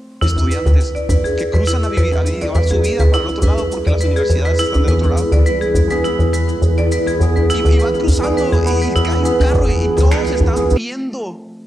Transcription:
0.21 fm bass E2, marimba E4, ambient pad E4, shaker
0.36 djembe tone, shaker
0.51 marimba B4, shaker
0.66 fm bass D2, djembe slap, shaker
0.81 ambient pad G#4 B4, shaker
0.95 marimba D5, djembe tone, shaker
1.09 fm bass E2, marimba B4, djembe bass, shaker
1.24 marimba G#4, djembe tone, shaker
1.39 shaker
1.53 fm bass E2, marimba B4, shaker
1.67 marimba E4, shaker
1.83 shaker
1.97 fm bass E2, marimba B4, shaker
2.12 djembe slap, shaker
2.26 shaker
2.41 marimba D5, djembe slap, shaker
2.55 fm bass E2, marimba B4, shaker
2.70 marimba G#4, djembe tone, shaker
2.84 shaker
2.99 fm bass D2, marimba B4, djembe slap, shaker
3.14 marimba E4, shaker
3.29 djembe tone, shaker
3.42 fm bass E2, marimba B4, djembe bass, shaker
3.58 djembe slap, djembe tone, shaker
3.72 shaker
3.87 fm bass E2, marimba D5, shaker
4.01 marimba B4, shaker
4.16 marimba G#4, shaker
4.30 fm bass E2, shaker
4.45 marimba B4, shaker
4.59 marimba E4, shaker
4.74 djembe bass, shaker
4.86 fm bass E2, tine electric piano E3 B3, marimba B4, shaker
4.90 tine electric piano G#4
5.04 djembe tone, shaker
5.17 shaker
5.32 fm bass D2, marimba D5, djembe slap, shaker
5.46 marimba B4, shaker
5.61 marimba G#4, djembe tone, shaker
5.74 fm bass E2, djembe bass, shaker
5.88 tine electric piano E3 B3 G#4, marimba B4, djembe tone, shaker
6.04 marimba E4, shaker
6.19 fm bass E2, shaker
6.33 marimba B4, shaker
6.49 shaker
6.62 fm bass E2, shaker
6.78 marimba D5, djembe slap, shaker
6.92 marimba B4, shaker
7.06 marimba G#4, djembe slap, shaker
7.19 fm bass E2, tine electric piano E3 B3 G#4, shaker
7.36 marimba B4, djembe tone, shaker
7.50 marimba E4, djembe tone, shaker
7.65 fm bass D2, djembe slap, shaker
7.79 marimba B4, shaker
7.94 djembe tone, shaker
8.07 fm bass E2, djembe bass, shaker
8.21 tine electric piano E3 B3 G#4, marimba D5, djembe slap, djembe tone, shaker
8.37 marimba B4, shaker
8.52 fm bass E2, marimba G#4, shaker
8.64 tine electric piano E3 B3 B4, shaker
8.82 marimba B4, shaker
8.96 fm bass E2, marimba E4, shaker
9.11 shaker
9.23 tine electric piano E3 B3 G#4, marimba B4, shaker
9.40 djembe bass, shaker
9.51 fm bass E2, tine electric piano E3 B3, kick, shaker
9.55 tine electric piano G#4
9.68 djembe tone, shaker
9.97 fm bass D2, djembe slap, shaker
10.12 finger snap, shaker
10.27 djembe tone, shaker
10.40 fm bass E2, djembe bass
10.54 tine electric piano E3 B3 G#4, djembe tone, shaker
10.70 djembe bass, shaker

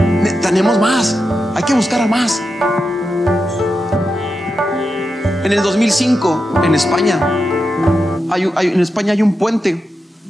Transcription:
Already playing: tanpura D2 A2 D3, santur F4 A4
0.00 santur G4
0.39 tanpura D2
0.65 tabla na
1.00 tanpura A2
1.30 tabla tin, tabla ge
1.62 tanpura D3, tabla na
1.96 tabla tin
2.22 tanpura D3
2.29 santur E4
2.61 santur F4, tabla na
2.84 tanpura D2
3.27 santur G4, tabla na, tabla ge
3.46 tanpura A2
3.59 santur A4, tabla ge
3.92 santur G4, tabla tin, tabla ge
4.00 santur G4
4.08 tanpura D3, santur G4
4.15 santur G4
4.24 santur G4
4.32 santur G4
4.39 santur G4
4.46 santur G4
4.53 santur G4
4.58 santur G4, tabla na
4.68 tanpura D3, santur G4
4.75 santur G4
5.25 tabla tin, tabla ge
5.31 tanpura D2
5.58 tabla na
5.90 tanpura A2, tabla tin
6.22 santur E4
6.54 tanpura D3, santur F4, tabla na, tabla ge
6.62 santur F4
6.69 santur F4
6.76 santur F4
6.83 santur F4
6.89 santur F4, tabla te
6.97 santur F4
7.05 santur F4
7.16 tanpura D3, santur G4
7.22 tabla na, tabla ge
7.50 santur A4, tabla te
7.78 tanpura D2
7.83 santur G4, tabla tin, tabla ge

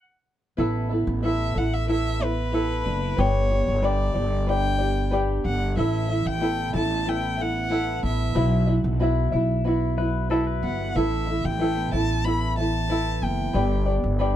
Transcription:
0.57 upright bass A1, clean electric guitar B3, ukulele E4 A4 B4 E5
0.89 clean electric guitar B3, ukulele E4 A4 E5
1.07 upright bass A1
1.23 clean electric guitar E4, ukulele E4 A4 B4 E5, violin E5
1.54 upright bass A1, ukulele E4 A4 E5, clean electric guitar A4, violin F#5
1.74 violin E5
1.87 clean electric guitar E4, ukulele E4 A4 B4 E5, violin E5
2.19 clean electric guitar B3, ukulele E4 A4 E5, violin B4
2.52 ukulele E4 A4 B4 E5, clean electric guitar G4
2.68 clean electric guitar A4
2.85 upright bass F#1, clean electric guitar D4
3.01 clean electric guitar E4
3.17 upright bass G1, clean electric guitar B3, ukulele D4 G4 B4, violin C#5
3.50 clean electric guitar B3, ukulele D4 G4
3.67 upright bass G1
3.82 clean electric guitar D4, ukulele D4 G4 B4 D5, violin D5
4.14 upright bass G1, ukulele D4 G4 D5, clean electric guitar G4
4.47 clean electric guitar D4, ukulele D4 G4 B4 D5, violin G5
4.78 clean electric guitar B3, ukulele D4 G4 D5
5.11 ukulele D4 G4 B4 D5, clean electric guitar G4
5.44 upright bass G1, clean electric guitar D4, violin F#5
5.76 upright bass A1, clean electric guitar E3, ukulele E4 A4 B4 E5, violin E5
6.08 clean electric guitar E3, ukulele E4 A4 E5
6.25 upright bass A1, violin G5
6.40 clean electric guitar B3, ukulele E4 A4 B4 E5
6.73 upright bass A1, clean electric guitar E4, ukulele E4 A4 E5, violin A5
7.05 clean electric guitar B3, ukulele E4 A4 B4 E5, violin G5
7.37 clean electric guitar E3, ukulele E4 A4 E5
7.41 violin F#5
7.69 ukulele E4 A4 B4 E5, clean electric guitar E4
8.03 upright bass A1, clean electric guitar B3, violin E5
8.34 upright bass B1, clean electric guitar F#3, ukulele E4 F#4 B4 E5
8.67 clean electric guitar F#3, ukulele E4 F#4 E5
8.84 upright bass B1
9.00 clean electric guitar B3, ukulele E4 F#4 B4 E5
9.32 upright bass B1, clean electric guitar E4, ukulele E4 F#4 E5
9.64 clean electric guitar B3, ukulele E4 F#4 B4 E5
9.97 clean electric guitar F#3, ukulele E4 F#4 E5, pedal steel guitar B4
10.30 clean electric guitar E4, ukulele E4 F#4 B4 E5, pedal steel guitar A4
10.47 pedal steel guitar B4
10.63 upright bass G1, clean electric guitar B3, violin F#5
10.95 upright bass A1, clean electric guitar E3, ukulele E4 A4 B4 E5, violin E5
11.27 clean electric guitar E3, ukulele E4 A4 E5
11.44 upright bass A1, violin G5
11.59 clean electric guitar A3, ukulele E4 A4 B4 E5
11.76 clean electric guitar B3
11.92 upright bass A1, clean electric guitar E4, ukulele E4 A4 E5, violin A5
12.25 clean electric guitar B3, ukulele E4 A4 B4 E5, violin B5
12.57 clean electric guitar E3, ukulele E4 A4 E5, violin A5
12.89 clean electric guitar E4, ukulele E4 A4 B4 E5
13.22 upright bass F#1, clean electric guitar B3, violin G5
13.53 upright bass G1, clean electric guitar B3, ukulele D4 G4 B4 D5
13.86 clean electric guitar B3, ukulele D4 G4 D5
14.04 upright bass G1
14.19 ukulele D4 G4 B4 D5, clean electric guitar D4

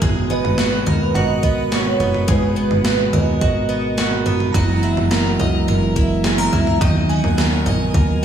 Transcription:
Already playing: tonewheel organ G#3, twelve-string acoustic guitar D#5
0.02 analog synth bass G#1, tonewheel organ B2 B3 F#4, twelve-string acoustic guitar G#3, kick, floor tom
0.30 twelve-string acoustic guitar B3, soft synth lead B4, synth bell D#5
0.44 analog synth bass G#1, floor tom
0.58 twelve-string acoustic guitar F#4, snare
0.86 analog synth bass D#2, twelve-string acoustic guitar A#4, floor tom
1.14 analog synth bass G#1, twelve-string acoustic guitar F#4, soft synth lead D#5, synth bell F#5, floor tom
1.43 twelve-string acoustic guitar B3, kick
1.72 twelve-string acoustic guitar F#4, soft synth lead C#5, snare
2.00 analog synth bass F#1, twelve-string acoustic guitar B3, floor tom
2.15 floor tom
2.28 analog synth bass G#1, twelve-string acoustic guitar G#3, soft synth lead B4, kick, floor tom
2.56 twelve-string acoustic guitar B3
2.71 analog synth bass G#1, floor tom
2.84 twelve-string acoustic guitar F#4, snare
3.13 analog synth bass D#2, twelve-string acoustic guitar A#4, floor tom
3.17 soft synth lead D#5
3.41 analog synth bass G#1, twelve-string acoustic guitar F#4, kick, floor tom
3.69 twelve-string acoustic guitar B3
3.97 twelve-string acoustic guitar F#4, snare
4.26 twelve-string acoustic guitar B3, floor tom
4.40 floor tom
4.53 analog synth bass F#1, tonewheel organ E3 G#3 E4, twelve-string acoustic guitar F#3 D#5, synth bell A#5, kick, floor tom
4.83 twelve-string acoustic guitar E4
4.97 analog synth bass F#1, floor tom
5.11 twelve-string acoustic guitar A#4, snare
5.39 analog synth bass C#2, twelve-string acoustic guitar D#5, floor tom
5.68 analog synth bass F#1, twelve-string acoustic guitar A#4, floor tom
5.96 twelve-string acoustic guitar E4, kick
6.24 twelve-string acoustic guitar G#4, snare
6.38 twelve-string acoustic guitar A#4
6.53 analog synth bass C#2, twelve-string acoustic guitar E4, floor tom
6.67 floor tom
6.81 analog synth bass D#2, tonewheel organ C#3 F#3 D#4, twelve-string acoustic guitar D#3 D#5, kick, floor tom
7.09 twelve-string acoustic guitar F#4, synth bell G#5
7.24 analog synth bass D#2, floor tom
7.38 twelve-string acoustic guitar A#4, snare
7.66 analog synth bass A#1, twelve-string acoustic guitar D#5, floor tom
7.94 analog synth bass D#2, twelve-string acoustic guitar A#4, kick, floor tom

